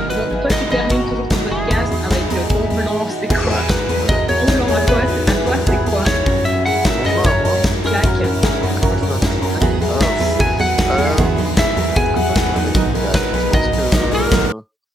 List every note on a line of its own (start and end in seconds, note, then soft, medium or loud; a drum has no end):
0.00 0.23 G#1 medium
0.00 0.30 G#2 medium
0.00 0.29 D#3 medium
0.00 0.30 F#3 medium
0.00 0.32 B3 medium
0.00 0.10 D#4 soft
0.00 0.32 D#4 medium
0.10 0.31 D#4 medium
0.10 0.30 F#4 medium
0.10 0.52 B4 medium
0.10 closed hi-hat soft
0.29 0.47 G#1 medium
0.29 0.70 D#3 medium
0.29 0.70 F#3 medium
0.29 0.71 B3 medium
0.29 0.72 D#4 medium
0.29 0.50 E4 medium
0.29 0.50 G#4 medium
0.50 0.67 G#1 loud
0.50 0.70 F#4 medium
0.50 0.69 A#4 medium
0.50 0.70 D#5 medium
0.50 kick medium
0.50 snare medium
0.50 closed hi-hat medium
0.69 0.88 G#1 loud
0.69 1.00 G#2 medium
0.69 1.01 D#3 medium
0.69 1.01 F#3 medium
0.69 1.01 B3 medium
0.69 1.00 D#4 medium
0.69 0.90 G#4 medium
0.69 0.90 B4 medium
0.69 0.92 D#5 medium
0.89 1.07 G#1 medium
0.89 1.47 F#4 medium
0.89 1.53 F#4 medium
0.89 1.47 A#4 medium
0.89 kick loud
0.89 closed hi-hat medium
1.01 1.30 F#3 soft
1.01 1.31 D#4 soft
1.11 1.27 G#1 medium
1.30 1.47 G#1 medium
1.30 1.70 D#3 medium
1.30 1.71 F#3 medium
1.30 1.73 B3 medium
1.30 1.72 D#4 medium
1.30 kick medium
1.30 snare loud
1.30 closed hi-hat medium
1.51 1.67 F#1 medium
1.51 1.69 E4 medium
1.51 1.71 G#4 medium
1.51 3.07 G#4 medium
1.70 1.87 E2 loud
1.70 1.89 E3 medium
1.70 1.91 G#3 medium
1.70 1.91 B3 medium
1.70 1.92 B3 medium
1.70 1.92 D#4 medium
1.70 1.90 E4 medium
1.70 kick medium
1.70 closed hi-hat medium
1.91 2.07 E2 loud
1.91 2.30 E3 medium
1.91 2.30 G#3 medium
1.91 2.31 B3 medium
1.91 2.11 D#4 medium
1.91 2.31 D#4 medium
1.91 2.11 F#4 medium
1.91 open hi-hat medium
2.10 2.27 E2 loud
2.10 2.31 E4 medium
2.10 2.31 G#4 medium
2.10 kick medium
2.10 snare medium
2.10 closed hi-hat medium
2.30 2.47 E2 medium
2.30 2.60 E3 medium
2.30 2.61 G#3 medium
2.30 2.60 B3 medium
2.30 2.59 D#4 medium
2.30 2.50 F#4 soft
2.30 2.51 A#4 medium
2.30 open hi-hat medium
2.49 2.67 E2 loud
2.49 3.07 E4 medium
2.49 3.06 G#4 medium
2.49 kick loud
2.49 closed hi-hat medium
2.60 2.90 G#3 soft
2.60 2.91 B3 soft
2.60 2.90 D#4 medium
2.70 2.87 E2 loud
2.70 open hi-hat medium
2.90 3.81 E3 medium
2.90 3.81 G#3 medium
2.90 3.81 B3 medium
2.90 3.31 D#4 medium
3.10 3.30 D#4 soft
3.10 3.28 F#4 medium
3.29 3.77 E2 loud
3.29 3.43 B3 loud
3.29 3.50 B3 medium
3.29 3.44 E4 loud
3.29 3.49 F#4 loud
3.29 3.44 F#4 loud
3.29 3.44 G#4 loud
3.29 kick loud
3.29 crash loud
3.49 3.64 B3 medium
3.49 3.69 E4 medium
3.49 3.64 E4 medium
3.49 3.64 F#4 medium
3.49 3.69 G#4 medium
3.49 3.65 G#4 loud
3.49 open hi-hat medium
3.69 3.83 B3 medium
3.69 3.84 E4 medium
3.69 3.90 F#4 medium
3.69 3.84 F#4 medium
3.69 3.84 G#4 medium
3.69 3.89 A#4 medium
3.69 4.07 B4 medium
3.69 kick loud
3.69 snare loud
3.69 closed hi-hat medium
3.89 4.06 E2 loud
3.89 4.03 B3 medium
3.89 4.03 E4 medium
3.89 4.04 F#4 medium
3.89 4.09 G#4 medium
3.89 4.04 G#4 medium
3.89 4.08 B4 medium
3.89 open hi-hat medium
4.09 4.25 E2 loud
4.09 4.23 B3 medium
4.09 4.23 E4 medium
4.09 4.65 F#4 medium
4.09 4.23 F#4 medium
4.09 4.24 G#4 loud
4.09 4.65 A#4 medium
4.09 4.29 D#5 loud
4.09 kick loud
4.09 closed hi-hat medium
4.28 4.45 E2 loud
4.28 4.43 B3 medium
4.28 4.43 E4 medium
4.28 4.43 F#4 medium
4.28 4.44 G#4 medium
4.28 4.84 C#5 loud
4.28 open hi-hat medium
4.47 4.65 E2 loud
4.47 4.62 B3 medium
4.47 4.63 E4 medium
4.47 4.63 F#4 medium
4.47 4.64 G#4 medium
4.47 kick loud
4.47 snare loud
4.47 closed hi-hat medium
4.68 4.85 E2 loud
4.68 4.82 B3 medium
4.68 4.82 E4 medium
4.68 4.87 E4 medium
4.68 4.83 F#4 medium
4.68 4.88 G#4 medium
4.68 4.83 G#4 medium
4.68 open hi-hat medium
4.87 5.35 E2 loud
4.87 5.02 B3 medium
4.87 5.08 B3 medium
4.87 5.02 E4 medium
4.87 5.08 E4 loud
4.87 5.02 F#4 medium
4.87 5.03 G#4 loud
4.87 5.64 B4 medium
4.87 kick loud
4.87 closed hi-hat medium
5.08 5.22 B3 medium
5.08 5.28 D#4 medium
5.08 5.22 E4 medium
5.08 5.28 F#4 medium
5.08 5.23 F#4 medium
5.08 5.23 G#4 medium
5.08 open hi-hat medium
5.27 5.42 B3 medium
5.27 5.42 E4 medium
5.27 5.47 E4 medium
5.27 5.42 F#4 medium
5.27 5.48 G#4 medium
5.27 5.43 G#4 medium
5.27 kick loud
5.27 snare loud
5.27 closed hi-hat medium
5.46 5.64 E2 loud
5.46 5.61 B3 medium
5.46 5.62 E4 medium
5.46 5.67 F#4 medium
5.46 5.62 F#4 medium
5.46 5.62 G#4 loud
5.46 5.67 A#4 medium
5.46 open hi-hat medium
5.66 5.83 E2 loud
5.66 5.81 B3 loud
5.66 5.81 E4 loud
5.66 6.24 E4 medium
5.66 5.81 F#4 loud
5.66 6.23 G#4 medium
5.66 5.82 G#4 loud
5.66 kick loud
5.66 closed hi-hat medium
5.86 6.03 E2 loud
5.86 6.01 B3 medium
5.86 6.01 E4 medium
5.86 6.01 F#4 medium
5.86 6.01 G#4 loud
5.86 open hi-hat medium
6.06 6.23 E2 loud
6.06 6.20 B3 medium
6.06 6.21 E4 medium
6.06 6.21 F#4 medium
6.06 6.21 G#4 medium
6.06 6.43 C#5 loud
6.06 kick loud
6.06 snare loud
6.06 closed hi-hat medium
6.25 6.83 F#2 loud
6.25 6.57 C#4 medium
6.25 6.45 C#4 medium
6.25 6.58 E4 medium
6.25 6.44 F#4 medium
6.25 6.58 F#4 medium
6.25 6.58 A#4 medium
6.25 kick loud
6.25 open hi-hat medium
6.45 6.66 C#4 medium
6.45 6.65 F#4 loud
6.45 6.64 E5 loud
6.45 closed hi-hat medium
6.66 6.80 C#4 medium
6.66 6.85 E4 medium
6.66 6.80 E4 medium
6.66 6.80 F#4 medium
6.66 6.85 G#4 medium
6.66 6.81 A#4 medium
6.66 6.86 F#5 loud
6.66 open hi-hat medium
6.85 6.99 C#4 medium
6.85 6.99 E4 medium
6.85 7.05 F#4 medium
6.85 7.00 F#4 medium
6.85 7.04 A#4 medium
6.85 7.00 A#4 medium
6.85 7.06 E5 loud
6.85 kick loud
6.85 snare loud
6.85 closed hi-hat medium
7.04 7.22 F#2 loud
7.04 7.19 C#4 medium
7.04 7.19 E4 medium
7.04 7.19 F#4 medium
7.04 7.25 G#4 medium
7.04 7.20 A#4 medium
7.04 7.24 B4 medium
7.04 7.24 D#5 loud
7.04 open hi-hat medium
7.24 7.41 F#2 loud
7.24 7.38 C#4 loud
7.24 7.39 E4 medium
7.24 7.39 F#4 medium
7.24 7.81 F#4 medium
7.24 7.80 A#4 medium
7.24 7.39 A#4 loud
7.24 7.62 C#5 loud
7.24 kick loud
7.24 closed hi-hat medium
7.44 7.61 F#2 loud
7.44 7.58 C#4 medium
7.44 7.58 E4 medium
7.44 7.59 F#4 medium
7.44 7.59 A#4 medium
7.44 open hi-hat medium
7.63 7.81 F#2 loud
7.63 7.77 C#4 medium
7.63 7.78 E4 medium
7.63 7.78 F#4 medium
7.63 7.78 A#4 medium
7.63 kick loud
7.63 snare loud
7.63 closed hi-hat medium
7.83 8.01 F#2 loud
7.83 7.97 C#4 medium
7.83 7.98 E4 medium
7.83 8.04 E4 medium
7.83 7.98 F#4 medium
7.83 8.04 G#4 medium
7.83 7.98 A#4 medium
7.83 8.60 A#4 medium
7.83 open hi-hat medium
8.03 8.50 F#2 loud
8.03 8.17 C#4 loud
8.03 8.24 C#4 medium
8.03 8.18 E4 medium
8.03 8.24 F#4 loud
8.03 8.18 F#4 medium
8.03 8.18 A#4 loud
8.03 kick loud
8.03 closed hi-hat medium
8.23 8.37 C#4 medium
8.23 8.44 C#4 medium
8.23 8.37 E4 medium
8.23 8.43 E4 medium
8.23 8.38 F#4 medium
8.23 8.38 A#4 medium
8.23 open hi-hat medium
8.42 8.56 C#4 medium
8.42 8.57 E4 medium
8.42 8.64 E4 medium
8.42 8.57 F#4 medium
8.42 8.62 G#4 medium
8.42 8.57 A#4 loud
8.42 kick loud
8.42 snare loud
8.42 closed hi-hat medium
8.62 8.79 F#2 loud
8.62 8.76 C#4 medium
8.62 8.83 D#4 medium
8.62 8.76 E4 medium
8.62 8.83 F#4 medium
8.62 8.77 F#4 medium
8.62 8.77 A#4 loud
8.62 open hi-hat medium
8.81 8.99 F#2 loud
8.81 8.96 C#4 loud
8.81 8.96 E4 loud
8.81 8.97 F#4 loud
8.81 9.39 F#4 medium
8.81 9.38 A#4 medium
8.81 8.97 A#4 loud
8.81 kick loud
8.81 closed hi-hat medium
9.01 9.18 F#2 loud
9.01 9.15 C#4 medium
9.01 9.16 E4 medium
9.01 9.16 F#4 medium
9.01 9.16 A#4 loud
9.01 open hi-hat medium
9.21 9.38 F#2 loud
9.21 9.35 C#4 medium
9.21 9.36 E4 medium
9.21 9.36 F#4 medium
9.21 9.36 A#4 loud
9.21 kick loud
9.21 snare loud
9.21 closed hi-hat medium
9.40 9.58 F#2 medium
9.40 9.55 C#4 medium
9.40 9.55 E4 medium
9.40 9.55 F#4 medium
9.40 9.60 F#4 medium
9.40 9.62 A#4 medium
9.40 9.56 A#4 medium
9.40 open hi-hat medium
9.60 10.08 E2 loud
9.60 9.80 E3 loud
9.60 9.78 F#3 loud
9.60 9.74 B3 loud
9.60 9.79 B3 loud
9.60 9.81 B3 medium
9.60 9.75 E4 loud
9.60 9.75 F#4 loud
9.60 9.81 F#4 medium
9.60 9.80 F#4 loud
9.60 9.81 G#4 loud
9.60 9.76 G#4 loud
9.60 kick loud
9.60 closed hi-hat medium
9.79 10.18 F#3 medium
9.79 9.94 B3 medium
9.79 10.19 B3 medium
9.79 9.94 E4 medium
9.79 10.01 E4 medium
9.79 9.95 F#4 medium
9.79 10.20 F#4 medium
9.79 10.01 G#4 medium
9.79 9.95 G#4 loud
9.79 10.21 G#4 medium
9.79 open hi-hat medium
9.99 10.13 B3 medium
9.99 10.14 E4 medium
9.99 10.14 F#4 medium
9.99 10.21 F#4 medium
9.99 10.21 A#4 medium
9.99 kick loud
9.99 snare loud
9.99 closed hi-hat medium
10.03 10.42 E5 medium
10.19 10.36 E2 loud
10.19 10.57 F#3 medium
10.19 10.33 B3 medium
10.19 10.58 B3 medium
10.19 10.34 E4 medium
10.19 10.34 F#4 medium
10.19 10.59 F#4 medium
10.19 10.34 G#4 medium
10.19 10.40 G#4 medium
10.19 10.60 G#4 medium
10.19 10.40 B4 medium
10.19 open hi-hat medium
10.37 10.56 E2 loud
10.37 10.52 B3 loud
10.37 10.53 E4 medium
10.37 10.53 F#4 medium
10.37 10.96 F#4 medium
10.37 10.53 G#4 loud
10.37 10.95 A#4 medium
10.37 10.58 G#5 loud
10.37 kick loud
10.37 closed hi-hat medium
10.58 10.76 E2 loud
10.58 10.76 F#3 medium
10.58 10.73 B3 medium
10.58 10.77 B3 medium
10.58 10.73 E4 medium
10.58 10.78 F#4 medium
10.58 10.73 F#4 medium
10.58 10.74 G#4 medium
10.58 10.79 G#4 medium
10.58 11.15 F#5 loud
10.58 open hi-hat medium
10.77 10.95 E2 loud
10.77 10.95 F#3 medium
10.77 10.92 B3 medium
10.77 10.97 B3 medium
10.77 10.93 E4 medium
10.77 10.97 F#4 medium
10.77 10.93 F#4 medium
10.77 10.98 G#4 medium
10.77 10.93 G#4 medium
10.77 kick loud
10.77 snare loud
10.77 closed hi-hat medium
10.97 11.14 E2 loud
10.97 11.16 F#3 medium
10.97 11.12 B3 medium
10.97 11.17 B3 medium
10.97 11.12 E4 medium
10.97 11.18 E4 medium
10.97 11.12 F#4 medium
10.97 11.17 F#4 medium
10.97 11.18 G#4 medium
10.97 11.13 G#4 medium
10.97 11.18 G#4 medium
10.97 open hi-hat medium
11.17 11.65 E2 loud
11.17 11.37 E3 medium
11.17 11.35 F#3 loud
11.17 11.36 B3 loud
11.17 11.32 B3 loud
11.17 11.37 B3 medium
11.17 11.32 E4 loud
11.17 11.38 E4 loud
11.17 11.37 F#4 loud
11.17 11.32 F#4 loud
11.17 11.38 G#4 loud
11.17 11.33 G#4 loud
11.17 kick loud
11.17 closed hi-hat medium
11.36 11.75 F#3 medium
11.36 11.51 B3 medium
11.36 11.76 B3 medium
11.36 11.58 D#4 medium
11.36 11.51 E4 medium
11.36 11.57 F#4 medium
11.36 11.52 F#4 medium
11.36 11.77 F#4 medium
11.36 11.52 G#4 loud
11.36 11.77 G#4 medium
11.36 open hi-hat medium
11.56 11.71 B3 medium
11.56 11.71 E4 medium
11.56 11.77 E4 medium
11.56 11.71 F#4 medium
11.56 11.77 G#4 medium
11.56 11.71 G#4 medium
11.56 11.99 E5 medium
11.56 kick loud
11.56 snare loud
11.56 closed hi-hat medium
11.75 11.93 E2 loud
11.75 12.15 F#3 medium
11.75 11.90 B3 medium
11.75 12.16 B3 medium
11.75 11.90 E4 medium
11.75 11.91 F#4 medium
11.75 12.17 F#4 medium
11.75 11.96 F#4 medium
11.75 11.91 G#4 medium
11.75 12.17 G#4 medium
11.75 11.97 A#4 medium
11.75 open hi-hat medium
11.95 12.13 E2 loud
11.95 12.10 B3 loud
11.95 12.10 E4 medium
11.95 12.53 E4 medium
11.95 12.10 F#4 medium
11.95 12.10 G#4 loud
11.95 12.52 G#4 medium
11.95 12.16 G#5 loud
11.95 kick loud
11.95 closed hi-hat medium
12.15 12.32 E2 loud
12.15 12.34 F#3 medium
12.15 12.29 B3 medium
12.15 12.35 B3 medium
12.15 12.30 E4 medium
12.15 12.30 F#4 medium
12.15 12.36 F#4 medium
12.15 12.30 G#4 medium
12.15 12.37 G#4 medium
12.15 12.75 F#5 loud
12.15 open hi-hat medium
12.35 12.52 E2 loud
12.35 12.53 F#3 medium
12.35 12.49 B3 medium
12.35 12.54 B3 medium
12.35 12.49 E4 medium
12.35 12.50 F#4 medium
12.35 12.55 F#4 medium
12.35 12.50 G#4 medium
12.35 12.56 G#4 medium
12.35 kick loud
12.35 snare loud
12.35 closed hi-hat medium
12.54 12.72 E2 loud
12.54 12.74 F#3 medium
12.54 12.69 B3 medium
12.54 12.75 B3 medium
12.54 12.75 D#4 medium
12.54 12.69 E4 medium
12.54 12.69 F#4 medium
12.54 12.74 F#4 medium
12.54 12.76 F#4 medium
12.54 12.70 G#4 medium
12.54 12.76 G#4 medium
12.54 open hi-hat medium
12.74 13.22 B1 loud
12.74 12.94 B2 loud
12.74 12.95 D#3 medium
12.74 12.93 F#3 loud
12.74 12.88 B3 loud
12.74 12.94 B3 loud
12.74 12.89 D#4 loud
12.74 12.95 D#4 medium
12.74 12.95 D#4 loud
12.74 12.94 F#4 loud
12.74 12.89 F#4 loud
12.74 12.89 A#4 loud
12.74 12.95 A#4 loud
12.74 kick loud
12.74 closed hi-hat medium
12.93 13.32 F#3 medium
12.93 13.08 B3 medium
12.93 13.34 B3 medium
12.93 13.08 D#4 medium
12.93 13.34 D#4 medium
12.93 13.14 E4 medium
12.93 13.08 F#4 medium
12.93 13.14 G#4 medium
12.93 13.09 A#4 loud
12.93 open hi-hat medium
12.97 13.35 A#4 medium
13.12 13.27 B3 medium
13.12 13.28 D#4 medium
13.12 13.28 F#4 medium
13.12 13.34 F#4 medium
13.12 13.33 A#4 medium
13.12 13.28 A#4 medium
13.12 13.55 B4 medium
13.12 kick loud
13.12 snare loud
13.12 closed hi-hat medium
13.31 13.50 B1 loud
13.31 13.71 F#3 medium
13.31 13.46 B3 medium
13.31 13.73 B3 medium
13.31 13.47 D#4 medium
13.31 13.47 F#4 medium
13.31 13.53 G#4 medium
13.31 13.48 A#4 medium
13.31 13.53 B4 medium
13.31 open hi-hat medium
13.36 13.74 D#4 medium
13.36 13.74 A#4 medium
13.51 13.70 B1 loud
13.51 13.66 B3 loud
13.51 13.66 D#4 medium
13.51 13.67 F#4 medium
13.51 14.09 F#4 medium
13.51 13.67 A#4 loud
13.51 14.09 A#4 medium
13.51 14.09 D#5 loud
13.51 kick loud
13.51 closed hi-hat medium
13.71 13.89 B1 loud
13.71 13.91 F#3 medium
13.71 13.86 B3 medium
13.71 13.92 B3 medium
13.71 13.86 D#4 medium
13.71 13.93 D#4 medium
13.71 13.87 F#4 medium
13.71 13.87 A#4 medium
13.71 open hi-hat medium
13.76 13.94 A#4 medium
13.91 14.09 B1 loud
13.91 14.10 F#3 medium
13.91 14.06 B3 medium
13.91 14.11 B3 medium
13.91 14.06 D#4 medium
13.91 14.12 D#4 medium
13.91 14.07 F#4 medium
13.91 14.07 A#4 medium
13.91 14.13 A#4 medium
13.91 kick loud
13.91 snare loud
13.91 closed hi-hat medium
14.11 14.29 B1 loud
14.11 14.30 F#3 medium
14.11 14.26 B3 medium
14.11 14.31 B3 medium
14.11 14.26 D#4 medium
14.11 14.31 D#4 medium
14.11 14.32 E4 medium
14.11 14.26 F#4 medium
14.11 14.31 G#4 medium
14.11 14.27 A#4 medium
14.11 14.31 A#4 medium
14.11 14.52 A#4 medium
14.11 open hi-hat medium
14.30 14.45 B1 loud
14.30 14.45 B2 loud
14.30 14.45 D#3 loud
14.30 14.45 F#3 loud
14.30 14.44 B3 loud
14.30 14.45 B3 loud
14.30 14.45 D#4 loud
14.30 14.46 D#4 loud
14.30 14.45 F#4 loud
14.30 14.46 A#4 loud
14.30 kick loud
14.30 snare loud
14.30 crash medium